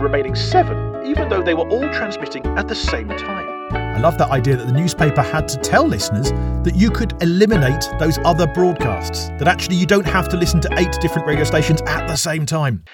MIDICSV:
0, 0, Header, 1, 4, 480
1, 0, Start_track
1, 0, Tempo, 636267
1, 1836, Time_signature, 4, 2, 24, 8
1, 9178, End_track
2, 0, Start_track
2, 0, Title_t, "Pedal steel guitar"
2, 0, Program_c, 0, 26
2, 0, Note_on_c, 0, 68, 69
2, 0, Note_on_c, 0, 76, 84
2, 376, Note_off_c, 0, 68, 0
2, 388, Note_off_c, 0, 76, 0
2, 391, Note_on_c, 0, 76, 80
2, 417, Note_on_c, 0, 68, 68
2, 474, Note_off_c, 0, 76, 0
2, 474, Note_on_c, 0, 75, 80
2, 856, Note_off_c, 0, 68, 0
2, 879, Note_off_c, 0, 75, 0
2, 882, Note_on_c, 0, 73, 81
2, 902, Note_on_c, 0, 64, 54
2, 1339, Note_off_c, 0, 64, 0
2, 1374, Note_off_c, 0, 73, 0
2, 1377, Note_on_c, 0, 76, 69
2, 1390, Note_on_c, 0, 68, 57
2, 1731, Note_off_c, 0, 76, 0
2, 1738, Note_off_c, 0, 68, 0
2, 2171, Note_on_c, 0, 64, 54
2, 2177, Note_on_c, 0, 73, 75
2, 2215, Note_off_c, 0, 64, 0
2, 2220, Note_off_c, 0, 73, 0
2, 2341, Note_on_c, 0, 66, 68
2, 2349, Note_on_c, 0, 74, 86
2, 2779, Note_off_c, 0, 66, 0
2, 2827, Note_off_c, 0, 74, 0
2, 2830, Note_on_c, 0, 69, 78
2, 2833, Note_on_c, 0, 78, 88
2, 3744, Note_off_c, 0, 69, 0
2, 3786, Note_off_c, 0, 78, 0
2, 3786, Note_on_c, 0, 68, 66
2, 3789, Note_on_c, 0, 76, 78
2, 4524, Note_off_c, 0, 68, 0
2, 4525, Note_off_c, 0, 76, 0
2, 5701, Note_on_c, 0, 73, 79
2, 5713, Note_on_c, 0, 80, 104
2, 6618, Note_off_c, 0, 73, 0
2, 6653, Note_on_c, 0, 69, 62
2, 6660, Note_on_c, 0, 78, 80
2, 6682, Note_off_c, 0, 80, 0
2, 7573, Note_off_c, 0, 69, 0
2, 7609, Note_off_c, 0, 78, 0
2, 7612, Note_on_c, 0, 76, 88
2, 7619, Note_on_c, 0, 68, 64
2, 7922, Note_off_c, 0, 76, 0
2, 7922, Note_on_c, 0, 75, 88
2, 8052, Note_off_c, 0, 75, 0
2, 8055, Note_off_c, 0, 68, 0
2, 8086, Note_on_c, 0, 80, 94
2, 8090, Note_on_c, 0, 71, 72
2, 8531, Note_off_c, 0, 71, 0
2, 8573, Note_off_c, 0, 80, 0
2, 8574, Note_on_c, 0, 78, 81
2, 8577, Note_on_c, 0, 71, 62
2, 9014, Note_off_c, 0, 71, 0
2, 9041, Note_off_c, 0, 78, 0
2, 9044, Note_on_c, 0, 76, 65
2, 9051, Note_on_c, 0, 68, 54
2, 9178, Note_off_c, 0, 68, 0
2, 9178, Note_off_c, 0, 76, 0
2, 9178, End_track
3, 0, Start_track
3, 0, Title_t, "Ukulele"
3, 0, Program_c, 1, 24
3, 0, Note_on_c, 1, 61, 68
3, 0, Note_on_c, 1, 64, 80
3, 0, Note_on_c, 1, 68, 77
3, 385, Note_off_c, 1, 68, 0
3, 391, Note_off_c, 1, 61, 0
3, 394, Note_on_c, 1, 68, 54
3, 395, Note_off_c, 1, 64, 0
3, 400, Note_on_c, 1, 61, 52
3, 410, Note_on_c, 1, 64, 66
3, 696, Note_off_c, 1, 64, 0
3, 697, Note_off_c, 1, 68, 0
3, 700, Note_off_c, 1, 61, 0
3, 705, Note_on_c, 1, 64, 47
3, 713, Note_on_c, 1, 61, 42
3, 879, Note_off_c, 1, 64, 0
3, 880, Note_off_c, 1, 61, 0
3, 886, Note_on_c, 1, 68, 75
3, 889, Note_on_c, 1, 61, 78
3, 891, Note_on_c, 1, 69, 87
3, 893, Note_on_c, 1, 64, 78
3, 1352, Note_off_c, 1, 68, 0
3, 1359, Note_off_c, 1, 61, 0
3, 1361, Note_off_c, 1, 64, 0
3, 1361, Note_on_c, 1, 68, 54
3, 1368, Note_on_c, 1, 61, 65
3, 1370, Note_on_c, 1, 64, 61
3, 1383, Note_off_c, 1, 69, 0
3, 1653, Note_off_c, 1, 64, 0
3, 1657, Note_on_c, 1, 69, 46
3, 1661, Note_off_c, 1, 68, 0
3, 1663, Note_on_c, 1, 64, 42
3, 1665, Note_off_c, 1, 61, 0
3, 1673, Note_on_c, 1, 61, 41
3, 1830, Note_off_c, 1, 69, 0
3, 1838, Note_off_c, 1, 64, 0
3, 1839, Note_off_c, 1, 61, 0
3, 1839, Note_on_c, 1, 69, 75
3, 1842, Note_on_c, 1, 62, 88
3, 1848, Note_on_c, 1, 66, 77
3, 2316, Note_off_c, 1, 69, 0
3, 2322, Note_off_c, 1, 66, 0
3, 2324, Note_off_c, 1, 62, 0
3, 2325, Note_on_c, 1, 69, 57
3, 2327, Note_on_c, 1, 62, 61
3, 2336, Note_on_c, 1, 66, 54
3, 2339, Note_on_c, 1, 74, 67
3, 2614, Note_off_c, 1, 74, 0
3, 2623, Note_off_c, 1, 66, 0
3, 2623, Note_on_c, 1, 74, 49
3, 2624, Note_off_c, 1, 69, 0
3, 2625, Note_off_c, 1, 62, 0
3, 2632, Note_on_c, 1, 66, 44
3, 2638, Note_on_c, 1, 62, 45
3, 2799, Note_off_c, 1, 74, 0
3, 2802, Note_off_c, 1, 62, 0
3, 2803, Note_off_c, 1, 66, 0
3, 2806, Note_on_c, 1, 69, 73
3, 2811, Note_on_c, 1, 62, 77
3, 2819, Note_on_c, 1, 66, 83
3, 2822, Note_on_c, 1, 74, 74
3, 3273, Note_off_c, 1, 69, 0
3, 3282, Note_on_c, 1, 69, 54
3, 3286, Note_off_c, 1, 62, 0
3, 3288, Note_off_c, 1, 66, 0
3, 3289, Note_on_c, 1, 62, 55
3, 3298, Note_off_c, 1, 74, 0
3, 3299, Note_on_c, 1, 66, 60
3, 3301, Note_on_c, 1, 74, 59
3, 3572, Note_off_c, 1, 74, 0
3, 3576, Note_off_c, 1, 66, 0
3, 3581, Note_on_c, 1, 74, 54
3, 3582, Note_off_c, 1, 69, 0
3, 3585, Note_on_c, 1, 66, 47
3, 3586, Note_off_c, 1, 62, 0
3, 3597, Note_on_c, 1, 62, 44
3, 3751, Note_off_c, 1, 62, 0
3, 3758, Note_off_c, 1, 74, 0
3, 3758, Note_on_c, 1, 68, 65
3, 3759, Note_off_c, 1, 66, 0
3, 3760, Note_on_c, 1, 62, 73
3, 3762, Note_on_c, 1, 64, 71
3, 3765, Note_on_c, 1, 71, 85
3, 4226, Note_off_c, 1, 68, 0
3, 4229, Note_on_c, 1, 68, 55
3, 4230, Note_off_c, 1, 62, 0
3, 4237, Note_off_c, 1, 71, 0
3, 4239, Note_off_c, 1, 64, 0
3, 4239, Note_on_c, 1, 62, 58
3, 4242, Note_on_c, 1, 64, 59
3, 4246, Note_on_c, 1, 71, 67
3, 4518, Note_off_c, 1, 71, 0
3, 4527, Note_on_c, 1, 71, 59
3, 4528, Note_off_c, 1, 64, 0
3, 4535, Note_off_c, 1, 62, 0
3, 4535, Note_off_c, 1, 68, 0
3, 4537, Note_on_c, 1, 64, 50
3, 4545, Note_on_c, 1, 62, 48
3, 4706, Note_off_c, 1, 64, 0
3, 4707, Note_off_c, 1, 62, 0
3, 4709, Note_on_c, 1, 68, 85
3, 4711, Note_off_c, 1, 71, 0
3, 4715, Note_on_c, 1, 64, 96
3, 4716, Note_on_c, 1, 62, 82
3, 4722, Note_on_c, 1, 71, 94
3, 5190, Note_off_c, 1, 62, 0
3, 5190, Note_off_c, 1, 68, 0
3, 5193, Note_on_c, 1, 68, 64
3, 5197, Note_off_c, 1, 64, 0
3, 5198, Note_off_c, 1, 71, 0
3, 5199, Note_on_c, 1, 62, 62
3, 5200, Note_on_c, 1, 64, 69
3, 5207, Note_on_c, 1, 71, 59
3, 5665, Note_off_c, 1, 68, 0
3, 5668, Note_on_c, 1, 68, 75
3, 5670, Note_off_c, 1, 62, 0
3, 5670, Note_off_c, 1, 64, 0
3, 5673, Note_on_c, 1, 61, 75
3, 5673, Note_on_c, 1, 64, 69
3, 5676, Note_off_c, 1, 71, 0
3, 5679, Note_on_c, 1, 69, 76
3, 6150, Note_off_c, 1, 68, 0
3, 6153, Note_on_c, 1, 68, 49
3, 6155, Note_off_c, 1, 61, 0
3, 6157, Note_off_c, 1, 69, 0
3, 6158, Note_on_c, 1, 61, 54
3, 6160, Note_off_c, 1, 64, 0
3, 6163, Note_on_c, 1, 64, 51
3, 6167, Note_on_c, 1, 69, 57
3, 6451, Note_off_c, 1, 69, 0
3, 6457, Note_off_c, 1, 68, 0
3, 6459, Note_off_c, 1, 61, 0
3, 6459, Note_off_c, 1, 64, 0
3, 6460, Note_on_c, 1, 69, 54
3, 6469, Note_on_c, 1, 64, 49
3, 6474, Note_on_c, 1, 61, 48
3, 6623, Note_off_c, 1, 61, 0
3, 6627, Note_off_c, 1, 64, 0
3, 6629, Note_off_c, 1, 69, 0
3, 6632, Note_on_c, 1, 61, 80
3, 6636, Note_on_c, 1, 64, 78
3, 6638, Note_on_c, 1, 69, 87
3, 7107, Note_off_c, 1, 61, 0
3, 7107, Note_off_c, 1, 64, 0
3, 7108, Note_off_c, 1, 69, 0
3, 7110, Note_on_c, 1, 61, 60
3, 7110, Note_on_c, 1, 64, 59
3, 7117, Note_on_c, 1, 69, 58
3, 7583, Note_off_c, 1, 61, 0
3, 7584, Note_off_c, 1, 64, 0
3, 7586, Note_on_c, 1, 61, 69
3, 7587, Note_on_c, 1, 64, 86
3, 7587, Note_on_c, 1, 68, 67
3, 7593, Note_off_c, 1, 69, 0
3, 7596, Note_on_c, 1, 71, 78
3, 8063, Note_off_c, 1, 68, 0
3, 8064, Note_off_c, 1, 61, 0
3, 8066, Note_on_c, 1, 68, 50
3, 8072, Note_off_c, 1, 64, 0
3, 8073, Note_on_c, 1, 61, 54
3, 8075, Note_on_c, 1, 64, 61
3, 8082, Note_off_c, 1, 71, 0
3, 8085, Note_on_c, 1, 71, 57
3, 8355, Note_off_c, 1, 71, 0
3, 8364, Note_on_c, 1, 71, 47
3, 8367, Note_off_c, 1, 64, 0
3, 8371, Note_off_c, 1, 61, 0
3, 8372, Note_off_c, 1, 68, 0
3, 8376, Note_on_c, 1, 64, 43
3, 8380, Note_on_c, 1, 61, 45
3, 8535, Note_off_c, 1, 61, 0
3, 8536, Note_on_c, 1, 68, 83
3, 8538, Note_off_c, 1, 64, 0
3, 8538, Note_off_c, 1, 71, 0
3, 8544, Note_on_c, 1, 61, 72
3, 8547, Note_on_c, 1, 71, 81
3, 8548, Note_on_c, 1, 64, 84
3, 9007, Note_off_c, 1, 68, 0
3, 9014, Note_off_c, 1, 61, 0
3, 9016, Note_on_c, 1, 68, 55
3, 9018, Note_off_c, 1, 64, 0
3, 9023, Note_on_c, 1, 61, 57
3, 9027, Note_on_c, 1, 64, 65
3, 9029, Note_off_c, 1, 71, 0
3, 9032, Note_on_c, 1, 71, 62
3, 9178, Note_off_c, 1, 61, 0
3, 9178, Note_off_c, 1, 64, 0
3, 9178, Note_off_c, 1, 68, 0
3, 9178, Note_off_c, 1, 71, 0
3, 9178, End_track
4, 0, Start_track
4, 0, Title_t, "Upright bass"
4, 0, Program_c, 2, 32
4, 0, Note_on_c, 2, 33, 84
4, 107, Note_off_c, 2, 33, 0
4, 211, Note_on_c, 2, 33, 86
4, 641, Note_off_c, 2, 33, 0
4, 868, Note_on_c, 2, 40, 81
4, 1495, Note_off_c, 2, 40, 0
4, 1843, Note_on_c, 2, 38, 86
4, 2037, Note_off_c, 2, 38, 0
4, 2137, Note_on_c, 2, 38, 86
4, 2565, Note_off_c, 2, 38, 0
4, 2791, Note_on_c, 2, 33, 84
4, 3418, Note_off_c, 2, 33, 0
4, 3756, Note_on_c, 2, 40, 80
4, 3953, Note_off_c, 2, 40, 0
4, 4063, Note_on_c, 2, 40, 86
4, 4489, Note_off_c, 2, 40, 0
4, 4721, Note_on_c, 2, 35, 80
4, 5344, Note_off_c, 2, 35, 0
4, 5673, Note_on_c, 2, 33, 82
4, 5871, Note_off_c, 2, 33, 0
4, 5974, Note_on_c, 2, 33, 77
4, 6403, Note_off_c, 2, 33, 0
4, 6634, Note_on_c, 2, 40, 83
4, 7257, Note_off_c, 2, 40, 0
4, 7592, Note_on_c, 2, 37, 86
4, 7789, Note_off_c, 2, 37, 0
4, 7888, Note_on_c, 2, 37, 80
4, 8317, Note_off_c, 2, 37, 0
4, 8542, Note_on_c, 2, 32, 86
4, 9169, Note_off_c, 2, 32, 0
4, 9178, End_track
0, 0, End_of_file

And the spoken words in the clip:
remaining seven, even though they were all transmitting at the same time. I love that idea that the newspaper had to tell listeners that you could eliminate those other broadcasts, that actually you don't have to listen to eight different radio stations at the same time.